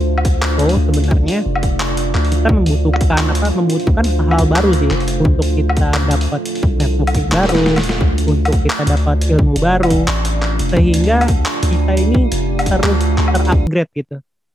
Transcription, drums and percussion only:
0.18 low woodblock
0.25 kick, closed hi-hat
0.42 clap
0.59 closed hi-hat
0.69 open hi-hat
0.94 closed hi-hat
1.04 open hi-hat
1.11 kick
1.28 open hi-hat
1.55 low woodblock
1.63 kick, closed hi-hat
1.80 clap
1.97 closed hi-hat
2.15 clap
2.25 open hi-hat
2.32 closed hi-hat
2.49 kick
2.66 open hi-hat
2.94 low woodblock
3.01 kick, closed hi-hat
3.18 clap
3.35 closed hi-hat
3.45 open hi-hat
3.70 closed hi-hat
3.80 open hi-hat
3.87 kick
4.04 open hi-hat
4.31 low woodblock
4.39 kick, closed hi-hat
4.56 clap
4.73 closed hi-hat
4.90 clap
5.00 open hi-hat
5.08 closed hi-hat
5.25 kick
5.42 open hi-hat
5.69 low woodblock
5.77 kick, closed hi-hat
5.94 clap
6.11 closed hi-hat
6.21 open hi-hat
6.46 closed hi-hat
6.55 open hi-hat
6.63 kick
6.80 open hi-hat
7.07 closed hi-hat, low woodblock
7.15 kick, closed hi-hat
7.32 snare, clap
7.43 snare
7.49 closed hi-hat, low woodblock
7.55 snare
7.66 snare
7.76 snare, open hi-hat, low woodblock
7.83 closed hi-hat
7.89 snare
8.01 kick
8.18 closed hi-hat
8.28 open hi-hat
8.45 closed hi-hat, low woodblock
8.52 kick, closed hi-hat
8.70 clap
8.87 closed hi-hat
8.97 open hi-hat
9.21 closed hi-hat
9.39 kick
9.56 closed hi-hat
9.83 closed hi-hat, low woodblock
9.90 kick, closed hi-hat
10.08 clap
10.25 closed hi-hat
10.42 clap
10.59 closed hi-hat
10.69 open hi-hat
10.77 kick
10.94 closed hi-hat
11.04 open hi-hat
11.21 closed hi-hat, low woodblock
11.28 kick, closed hi-hat
11.45 clap
11.63 closed hi-hat
11.73 open hi-hat
11.97 closed hi-hat
12.14 kick
12.32 closed hi-hat
12.59 closed hi-hat, low woodblock
12.66 kick, closed hi-hat
12.83 clap
13.01 closed hi-hat
13.18 clap
13.28 low woodblock
13.35 closed hi-hat
13.45 open hi-hat
13.52 kick

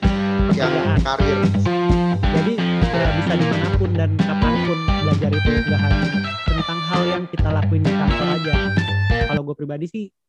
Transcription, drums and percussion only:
0.05 kick, snare, crash
0.39 kick
0.50 snare, open hi-hat
0.97 kick, snare, open hi-hat
1.20 kick
1.43 snare, open hi-hat
1.89 kick, snare, open hi-hat
2.24 kick
2.35 snare, open hi-hat
2.82 kick, snare, open hi-hat
3.05 kick
3.29 snare
3.40 snare
3.51 snare
3.63 snare
3.73 kick, crash
4.19 snare, crash
4.42 kick
4.65 crash
4.88 kick
5.11 snare, crash
5.45 kick
5.57 kick, crash
5.91 kick
6.02 snare, crash
6.48 kick, crash
6.93 snare, crash
7.39 kick, crash
7.84 snare, crash
8.08 kick
8.31 crash
8.53 kick
8.76 snare, crash
9.10 kick
9.21 kick, crash

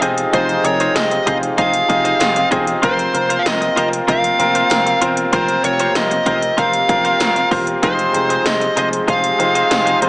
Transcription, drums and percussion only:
0.02 closed hi-hat
0.18 closed hi-hat
0.33 kick, closed hi-hat
0.49 closed hi-hat
0.65 closed hi-hat
0.80 closed hi-hat
0.96 snare, closed hi-hat, tambourine
1.11 closed hi-hat
1.27 kick, closed hi-hat
1.43 closed hi-hat
1.58 kick, closed hi-hat
1.74 closed hi-hat
1.90 kick, closed hi-hat
2.05 closed hi-hat
2.20 snare, closed hi-hat, tambourine
2.36 closed hi-hat
2.52 kick, closed hi-hat
2.67 closed hi-hat
2.83 kick, closed hi-hat
2.99 closed hi-hat
3.15 closed hi-hat
3.30 closed hi-hat
3.46 snare, closed hi-hat, tambourine
3.62 closed hi-hat
3.77 closed hi-hat
3.93 closed hi-hat
4.08 kick, closed hi-hat
4.24 closed hi-hat
4.40 closed hi-hat
4.55 closed hi-hat
4.70 snare, closed hi-hat, tambourine
4.87 closed hi-hat
5.02 closed hi-hat
5.17 closed hi-hat
5.33 kick, closed hi-hat
5.48 closed hi-hat
5.64 closed hi-hat
5.79 closed hi-hat
5.95 snare, closed hi-hat, tambourine
6.11 closed hi-hat
6.26 kick, closed hi-hat
6.42 closed hi-hat
6.58 kick, closed hi-hat
6.73 closed hi-hat
6.89 kick, closed hi-hat
7.05 closed hi-hat
7.20 snare, closed hi-hat, tambourine
7.36 closed hi-hat
7.51 kick, open hi-hat
7.67 closed hi-hat
7.83 kick, closed hi-hat
7.99 closed hi-hat
8.14 closed hi-hat
8.30 closed hi-hat
8.46 snare, closed hi-hat, tambourine
8.61 closed hi-hat
8.77 closed hi-hat
8.93 closed hi-hat
9.08 kick, closed hi-hat
9.24 closed hi-hat
9.40 closed hi-hat
9.55 closed hi-hat
9.71 snare, closed hi-hat, tambourine
9.87 closed hi-hat
10.02 closed hi-hat

